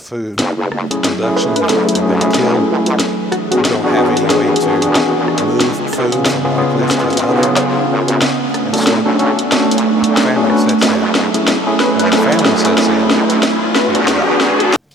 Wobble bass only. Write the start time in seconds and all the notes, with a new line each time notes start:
0.39 F#1
1.56 F#2
1.69 F#1
2.01 E1
2.67 C#2
3.51 E2
3.64 E2
4.17 G#1
5.14 G#1
5.60 C#2
6.77 C#2
6.91 C#2
7.23 B1
7.88 G#1
8.73 B1
8.86 B1
9.71 B1
10.03 B1
10.82 F#1
11.99 F#2
12.13 F#1
12.45 E1
13.10 C#2
13.95 E2
14.08 E2
14.60 G#1